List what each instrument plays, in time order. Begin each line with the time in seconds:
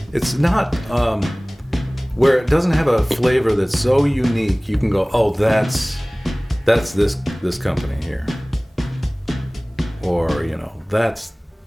0.08 upright bass G1
0.21 upright bass C2, snare, closed hi-hat
0.46 upright bass C2, kick, closed hi-hat
0.72 upright bass A2, kick, snare, closed hi-hat
0.85 snare
0.97 upright bass E2, kick, closed hi-hat
1.21 upright bass G2, snare, closed hi-hat
1.49 closed hi-hat
1.60 upright bass C2
1.73 upright bass C2, kick, snare, closed hi-hat
1.97 closed hi-hat
2.11 upright bass B1
2.23 upright bass E2, snare, closed hi-hat
2.47 upright bass E2, kick, closed hi-hat
2.73 upright bass D#3, kick, snare, closed hi-hat
2.86 snare
2.98 upright bass A#1, kick, closed hi-hat
3.23 upright bass D#2, snare, closed hi-hat
3.49 upright bass A1, closed hi-hat
3.74 upright bass G#1, kick, snare, closed hi-hat
3.98 closed hi-hat
4.12 upright bass G1
4.23 upright bass G#1, snare, closed hi-hat
4.48 upright bass G#1, kick, closed hi-hat
4.74 upright bass C2, kick
4.99 muted upright bass stroke
5.12 upright bass B1
5.24 muted upright bass stroke
5.37 upright bass E2
5.49 upright bass C3, snare
5.62 snare
5.75 upright bass F1, kick, snare, crash
5.99 closed hi-hat
6.13 upright bass E1
6.25 upright bass F1, snare, closed hi-hat
6.50 upright bass F1, kick, closed hi-hat
6.75 upright bass F2, kick, snare, closed hi-hat
6.89 snare
7.01 upright bass C2, kick, closed hi-hat
7.26 upright bass F2, snare, closed hi-hat
7.52 upright bass C2, closed hi-hat
7.77 kick, snare, closed hi-hat
8.02 closed hi-hat
8.14 upright bass D2
8.26 upright bass C2, snare, closed hi-hat
8.53 upright bass E2, kick, closed hi-hat
8.78 upright bass C3, kick, snare, closed hi-hat
8.91 snare
9.03 upright bass G1, kick, closed hi-hat
9.28 upright bass C2, snare, closed hi-hat
9.54 upright bass A#1, closed hi-hat
9.79 upright bass A1, kick, snare, closed hi-hat
10.03 closed hi-hat
10.16 upright bass G1
10.29 upright bass A1, snare, closed hi-hat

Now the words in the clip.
it's not um, where it doesn't have a flavor that's so unique. You can go, oh, that's that's this this company here, or you know, that's